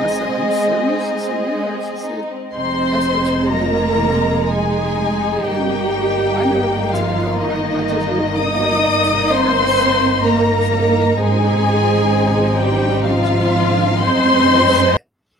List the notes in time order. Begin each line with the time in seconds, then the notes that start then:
Already playing: G#1 G#3 C4 D#4 G#4 D#5 G#5
0.20 C4
0.47 G#3
0.72 C4
0.99 D#4
1.26 C4
1.53 G#3
1.78 C4
2.05 D#4
2.32 C4
2.54 F1 G#3 C4 D#4 C5 C6
3.51 A#3 A#4 A#5
4.48 G#3 G#4 G#5
5.46 G1 G3 A#3 G4 G5
6.91 F3 F4 F5
7.39 D#3 D#4 D#5
8.38 D#4 D#5 D#6
9.32 C4 C5 C6
10.24 A#3 A#4 A#5
11.17 G#1 G#3 C4 G#4 G#5
12.57 G3 G4 G5
13.04 F3 F4 F5
14.01 F#2 G#3 C4 D#4 C5 C6
14.94 A#5